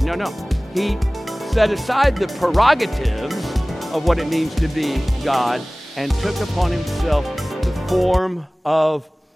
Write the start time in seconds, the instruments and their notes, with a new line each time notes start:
Already playing: string section C4 G5 A5, riser
0.00 analog synth bass A1, tine electric piano C3 E3 G3 A3 E4, kick, closed hi-hat, cabasa, shaker
0.13 clean electric guitar A4, closed hi-hat, high conga, shaker
0.25 clean electric guitar A4, open hi-hat, cabasa
0.38 analog synth bass A1, closed hi-hat, high conga, cabasa, shaker
0.51 kick, snare, closed hi-hat, cabasa, shaker
0.64 shaker
0.76 analog synth bass A1, tine electric piano C3 E3 G3 A3 E4, open hi-hat, cabasa
0.89 clean electric guitar A4, kick, closed hi-hat, cabasa, shaker
1.01 clean electric guitar G4, kick, closed hi-hat, cabasa, shaker
1.14 clean electric guitar A4, open hi-hat, shaker
1.27 analog synth bass A1, clean electric guitar E4, open hi-hat, cabasa, high woodblock
1.40 tine electric piano C3 E3 G3 A3 E4, clean electric guitar A4, closed hi-hat, cabasa, shaker
1.53 clean electric guitar C5, kick, snare, closed hi-hat, cabasa, shaker
1.65 analog synth bass A1, tine electric piano C3 E3 G3 A3 E4, clean electric guitar E4, closed hi-hat, high conga, shaker
1.78 string section D4 C5 F#5, clean electric guitar A4, open hi-hat, low conga, cabasa
1.91 closed hi-hat, cabasa, shaker
2.03 analog synth bass A1, tine electric piano C3 E3 F#3 A3 D4, clean electric guitar D4, kick, closed hi-hat, cabasa, shaker
2.16 clean electric guitar D4, closed hi-hat, high conga, high woodblock, shaker
2.29 clean electric guitar D4, open hi-hat, cabasa
2.41 analog synth bass A1, closed hi-hat, high conga, cabasa, shaker
2.54 kick, snare, closed hi-hat, cabasa, shaker
2.67 shaker
2.79 analog synth bass A1, tine electric piano C3 E3 F#3 A3 D4, open hi-hat, cabasa
2.92 clean electric guitar D4, kick, closed hi-hat, cabasa, shaker
3.05 clean electric guitar C4, kick, closed hi-hat, cabasa, shaker
3.17 clean electric guitar D4, closed hi-hat, shaker
3.30 analog synth bass A1, clean electric guitar A3, open hi-hat, cabasa, high woodblock
3.43 tine electric piano C3 E3 F#3 A3 D4, clean electric guitar D4, closed hi-hat, low conga, cabasa, shaker
3.55 clean electric guitar F#4, kick, snare, closed hi-hat, cabasa, shaker
3.68 analog synth bass A1, tine electric piano C3 E3 F#3 A3 D4, clean electric guitar A3, closed hi-hat, high conga, low conga, shaker
3.81 clean electric guitar A4, open hi-hat, cabasa
3.94 closed hi-hat, cabasa, shaker
4.06 analog synth bass A1, tine electric piano C3 E3 F#3 A3 D4, clean electric guitar D4, kick, closed hi-hat, cabasa, shaker
4.19 clean electric guitar D4, closed hi-hat, high conga, high woodblock, shaker
4.32 clean electric guitar D4, open hi-hat, cabasa
4.45 analog synth bass A1, closed hi-hat, high conga, cabasa, shaker
4.57 kick, snare, closed hi-hat, cabasa, shaker
4.70 closed hi-hat, shaker
4.82 analog synth bass A1, tine electric piano C3 E3 F#3 A3 D4, open hi-hat, cabasa
4.96 clean electric guitar D4, kick, closed hi-hat, high conga, cabasa, shaker
5.08 clean electric guitar C4, kick, closed hi-hat, cabasa, shaker
5.21 clean electric guitar D4, open hi-hat, shaker
5.34 analog synth bass A1, clean electric guitar A3, open hi-hat, cabasa, high woodblock
5.46 tine electric piano C3 E3 F#3 A3 D4, clean electric guitar D4, closed hi-hat, cabasa, shaker
6.09 analog synth bass G1, tine electric piano A#2 D3 G3 A#3 D4, string section G4 A#5, clean electric guitar G4, analog synth lead A#4, kick, closed hi-hat, crash, downlifter, cabasa, shaker
6.23 clean electric guitar G4, closed hi-hat, high conga, high woodblock
6.36 clean electric guitar G4, open hi-hat, cabasa, shaker
6.48 analog synth bass G1, closed hi-hat, high conga, cabasa, shaker
6.61 analog synth lead D5, kick, snare, closed hi-hat, cabasa, shaker
6.73 low conga
6.86 analog synth bass G1, tine electric piano A#2 D3 G3 A3 D4, open hi-hat, cabasa, shaker
6.99 clean electric guitar G4, kick, closed hi-hat, cabasa, shaker
7.12 clean electric guitar F4, analog synth lead C5, kick, closed hi-hat, cabasa, shaker
7.25 clean electric guitar G4, closed hi-hat
7.37 analog synth bass G1, clean electric guitar D4, open hi-hat, cabasa, high woodblock, shaker
7.50 tine electric piano A#2 D3 G3 A3 D4, clean electric guitar G4, closed hi-hat, cabasa, shaker
7.62 clean electric guitar A#4, kick, snare, closed hi-hat, cabasa, shaker
7.75 analog synth bass G1, tine electric piano A#2 D3 G3 A3 D4, clean electric guitar D4, closed hi-hat, high conga
7.88 analog synth lead A#4, clean electric guitar D5, open hi-hat, cabasa, shaker
8.01 closed hi-hat, cabasa, shaker
8.13 analog synth bass G1, tine electric piano A#2 D3 G3 D4, clean electric guitar G4, kick, closed hi-hat, cabasa, shaker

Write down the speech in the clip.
No, no. He set aside the prerogatives of what it means to be God and took upon himself the form of